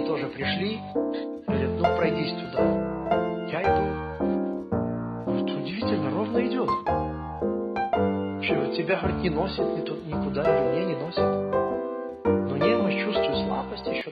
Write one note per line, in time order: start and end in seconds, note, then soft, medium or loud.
0.00 0.25 A#3 soft
0.00 0.25 C4 soft
0.00 0.25 D4 soft
0.00 0.25 E4 medium
0.00 0.37 G4 medium
0.00 0.37 A#4 medium
0.00 0.18 E5 medium
0.41 0.88 G1 medium
0.95 1.32 A#3 medium
0.95 1.32 C4 soft
0.95 1.33 D4 soft
0.95 1.33 E4 medium
1.48 1.95 F2 medium
1.48 1.95 A3 medium
1.84 2.57 A4 medium
1.84 2.57 C5 medium
1.84 2.52 F5 loud
2.03 2.40 F3 soft
2.03 2.41 A3 soft
2.03 2.41 E4 soft
2.56 3.05 C2 medium
2.56 3.04 E3 medium
2.56 3.11 A4 medium
2.56 3.11 C5 medium
2.56 3.02 E5 medium
3.06 3.10 E5 medium
3.11 3.48 F3 soft
3.11 3.49 A3 soft
3.11 3.49 E4 medium
3.11 3.61 A4 medium
3.11 3.61 C5 medium
3.11 3.66 F5 medium
3.64 4.12 D#2 medium
3.64 4.68 A#4 medium
3.64 4.68 C#5 medium
3.64 4.50 G5 medium
4.20 4.57 G3 soft
4.20 4.56 C4 soft
4.20 4.57 C#4 soft
4.20 4.57 D#4 soft
4.20 4.57 F4 medium
4.72 5.18 A#1 medium
4.72 5.19 A#2 medium
5.27 5.64 G3 soft
5.27 5.64 C4 soft
5.27 5.64 C#4 soft
5.27 5.64 D#4 soft
5.27 5.64 F4 soft
5.81 6.27 G#2 medium
5.81 6.27 C4 medium
6.34 6.71 G#3 soft
6.34 6.71 A#3 soft
6.34 6.72 C4 soft
6.34 6.72 F4 medium
6.68 6.73 C6 medium
6.86 7.34 D#2 medium
6.86 7.91 C5 medium
6.86 7.91 F5 medium
6.86 7.37 G#5 medium
7.41 7.79 G#3 soft
7.41 7.79 A#3 soft
7.41 7.79 C4 soft
7.41 7.79 F4 soft
7.76 7.81 G5 medium
7.93 8.42 G2 medium
7.93 9.52 A4 medium
7.93 9.52 B4 medium
7.93 9.51 F5 medium
8.48 8.86 A3 soft
8.48 8.86 B3 soft
8.48 8.86 E4 soft
8.48 8.86 F4 soft
8.48 8.86 G4 medium
9.03 9.50 D2 medium
9.58 9.94 A3 soft
9.58 9.95 B3 soft
9.58 9.95 E4 soft
9.58 9.95 F4 soft
9.58 9.95 G4 medium
10.12 10.58 C2 medium
10.45 11.16 G4 medium
10.45 11.17 B4 medium
10.45 11.19 E5 loud
10.64 11.01 B3 medium
10.64 11.02 C4 soft
10.64 11.02 E4 medium
11.17 11.64 G1 medium
11.17 11.52 G4 medium
11.17 12.21 B4 medium
11.17 11.50 D5 medium
11.53 11.69 E4 soft
11.53 12.21 G4 medium
11.53 12.03 C5 medium
11.70 12.09 B3 soft
11.70 12.08 C4 soft
11.70 12.09 E4 medium
12.25 12.72 G2 medium
12.25 13.29 D4 medium
12.25 12.61 F4 medium
12.25 12.33 A#4 medium
12.61 12.79 F4 medium
12.61 13.14 A#4 medium
12.61 13.16 D5 medium
12.79 13.16 G3 soft
12.79 13.17 A#3 soft
12.79 13.17 F4 medium
13.15 14.01 G4 medium
13.15 14.01 A#4 medium
13.15 14.01 E5 medium
13.33 13.79 C2 medium
13.86 14.01 A#3 soft
13.86 14.01 C4 soft
13.86 14.01 E4 soft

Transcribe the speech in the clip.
тоже пришли. Говорят, ну пройдись туда. Я иду. Говорит, удивительно, ровно идет. Вообще, говорит, тебя, говорит, не носит ни тут, никуда. Я говорю, не, не носит. Но немощь, чувствую слабость еще